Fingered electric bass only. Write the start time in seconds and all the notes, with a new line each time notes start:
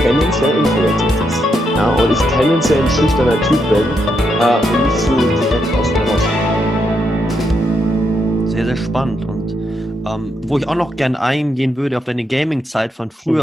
0.10 A1
0.21 A1
0.65 A1
1.21 E2
1.76 A1
1.98 A1
2.08 G#1
2.20 E1
2.65 E1
3.21 E1
3.42 B1
3.75 E1
4.08 B1
4.18 A1
4.63 A1
5.18 E2
5.73 A1
5.96 A1
6.06 G#1
6.18 A1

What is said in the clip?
tendenziell introvertiert ist. Ja, und ich tendenziell ein schüchterner Typ bin äh, und nicht so direkt aus mir rausgehe. Sehr, sehr spannend. Und Ähm, wo ich auch noch gern eingehen würde auf deine Gaming-Zeit von früher.